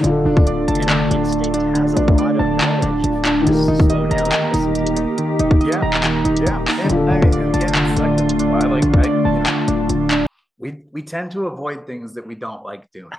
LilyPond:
<<
  \new Staff \with { instrumentName = "Grand piano" } { \time 4/4 \key d \phrygian \tempo 4 = 140 <d d' f' a'>1~ | <d d' f' a'>1 | <ees ees' g' bes'>1~ | <ees ees' g' bes'>1 |
<d d' f' a'>1~ | <d d' f' a'>1 | }
  \new Staff \with { instrumentName = "Synth keys" } { \time 4/4 \key d \phrygian d8 d'8 d''8 a''8 d8 d'4 d'8 | d8 d'8 d''8 a''8 d8 d'4 d'8 | ees8 ees'8 ees''8 bes''8 ees8 ees'4 ees'8 | ees8 ees'8 ees''8 bes''8 ees8 ees'4 ees'8 |
d8 d'8 d''8 a''8 d8 d'4 d'8 | d8 d'8 d''8 a''8 d8 d'4 d'8 | }
  \new Staff \with { instrumentName = "Ambient pad" } { \time 4/4 \key d \phrygian <d a f'>1~ | <d a f'>1 | <ees bes g'>1~ | <ees bes g'>1 |
<d a f'>1~ | <d a f'>1 | }
  \new Staff \with { instrumentName = "808-style bass" } { \clef bass \time 4/4 \key d \phrygian d,,8 d,,4 f,,4 d,,4.~ | d,,8 a,,8 r8 d,,8 r8 d,,8 d,,4 | ees,,8 ees,,4 ees,,8 r8 ees,,4~ ees,,16 r16 | r8 ees,,8 r8 ees,,4 ees,,8 ees,,8 r8 |
d,,8 d,,4 f,,4 d,,4.~ | d,,8 a,,8 r8 d,,8 r8 d,,8 d,,4 | }
  \new DrumStaff \with { instrumentName = "Drums" } \drummode { \time 4/4 hh8. bd16 \tuplet 3/2 { hh16 r16 r16 hh16 hh16 hh16 } <hc hh>8 hh8 hh16 hh16 hh8 | hh8 hh16 bd16 hh4 <hc hh>8 hh8 hh8 <hc hh>8 | hh8. bd16 \tuplet 3/2 { hh16 r16 r16 hh16 hh16 hh16 } <hc hh>8 hh8 hh16 hh16 hh8 | hh8 hh16 bd16 hh16 hh8 hc16 <hc hh>8 hh16 hh16 hh8 <hc hho>8 |
hh8. bd16 \tuplet 3/2 { hh16 r16 r16 hh16 hh16 hh16 } <hc hh>8 hh8 hh16 hh16 hh8 | hh8 hh16 bd16 hh4 <hc hh>8 hh8 hh8 <hc hh>8 | }
>>